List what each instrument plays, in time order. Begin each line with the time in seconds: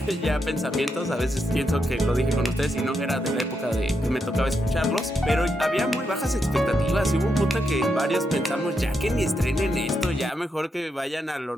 Already playing: ambient pad C#3 D#4 F4 C5
0.10 open hi-hat, low conga, cabasa
0.22 nylon-string guitar A3 C#4 G#4 B4, ambient pad A3 C#4 G#4, kick, low conga, cabasa
0.42 open hi-hat, cabasa
0.56 low conga, cabasa
0.72 nylon-string guitar A3 C#4 G#4 B4, open hi-hat, high conga, cabasa
0.88 finger snap, cabasa
1.05 low conga
1.17 nylon-string guitar A3 C#4 G#4 B4, kick, cabasa
1.37 fretless electric bass A1, open hi-hat, cabasa
1.49 nylon-string guitar A3 C#4 E4 G#4 B4, high conga, low conga, cabasa
1.68 fretless electric bass E2, low conga
1.82 fretless electric bass E1, cabasa
1.97 fretless electric bass A1, nylon-string guitar A3 C#4 E4 G#4 B4, open hi-hat, low conga, cabasa
2.15 cabasa
2.30 nylon-string guitar A3 C#4 G#4 C#5, open hi-hat, high conga
2.46 finger snap, low conga, cabasa
2.63 open hi-hat, cabasa
2.75 nylon-string guitar A3 C#4 G#4 B4, low conga, cabasa
2.95 open hi-hat, low conga, cabasa
3.09 low conga, cabasa
3.24 nylon-string guitar A3 C#4 G#4 B4, open hi-hat, high conga, cabasa
3.40 finger snap, low conga, cabasa
3.59 cabasa
3.70 nylon-string guitar A3 C#4 G#4 B4, kick, cabasa
3.89 fretless electric bass A1, open hi-hat, low conga, cabasa
4.02 nylon-string guitar A3 C#4 E4 G#4 B4, high conga, cabasa
4.21 open hi-hat, low conga
4.33 nylon-string guitar A3 C#4 E4 G#4 C#5, kick, low conga, cabasa
4.52 fretless electric bass A2, kick, open hi-hat, cabasa
4.67 fretless electric bass E1, cabasa
4.82 nylon-string guitar A3 C#4 G#4 E5, open hi-hat, high conga, low conga
4.96 nylon-string guitar A3 C#4 E4 G#4 C#5, finger snap, cabasa
5.16 fretless electric bass E1, open hi-hat, cabasa
5.23 grand piano F#5
5.28 ambient pad C#3 D#4 F4 D#5, nylon-string guitar G#3 C#4 D#4 F4 C5, grand piano F5, kick, low conga, cabasa
5.47 open hi-hat, low conga, cabasa
5.61 grand piano D#5, cabasa
5.77 nylon-string guitar G#3 C#4 D#4 F4 C5, open hi-hat, high conga, cabasa
5.93 finger snap, low conga, cabasa
6.22 nylon-string guitar G#3 C#4 D#4 F4 C5, kick, cabasa
6.42 fretless electric bass C#2, open hi-hat, low conga, cabasa
6.54 nylon-string guitar G#3 C#4 D#4 F4 C#5, grand piano C#5, high conga, cabasa
6.73 fretless electric bass G#1, low conga
6.88 fretless electric bass G#1, low conga, cabasa
7.03 fretless electric bass C#2, nylon-string guitar G#3 C#4 D#4 F4 C5, open hi-hat, cabasa
7.20 cabasa
7.35 nylon-string guitar G#3 C#4 D#4 F4 C#5, open hi-hat, high conga, low conga
7.51 finger snap, cabasa
7.68 open hi-hat, cabasa
7.81 nylon-string guitar G#3 C#4 D#4 F4 C#5, grand piano C#5, low conga, cabasa
8.00 open hi-hat, cabasa
8.13 grand piano A#4, cabasa
8.30 nylon-string guitar G#3 C#4 D#4 F4 C5, open hi-hat, high conga, low conga, cabasa
8.45 grand piano C5, finger snap, cabasa
8.75 nylon-string guitar G#3 C#4 D#4 F4 C5, kick, low conga, cabasa
8.94 fretless electric bass C#2, open hi-hat, cabasa
9.06 fretless electric bass G#1, nylon-string guitar G#3 C#4 D#4 F4 C5, high conga, cabasa
9.26 low conga
9.40 fretless electric bass G#1, kick, cabasa
9.55 nylon-string guitar G#3 C#4 D#4 F4 C5, kick, open hi-hat, cabasa
9.72 low conga, cabasa
9.87 nylon-string guitar G#3 C#4 D#4 F4 C#5, open hi-hat, high conga
10.03 fretless electric bass C#2, finger snap, cabasa
10.21 open hi-hat, low conga, cabasa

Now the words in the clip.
ya, pensamientos, a veces pienso que lo dije con ustedes y no era de la época de que me tocaba escucharlos, pero había muy bajas expectativas y hubo un punto en que varios pensamos ya que ni estrenen esto, ya mejor que vayan a lo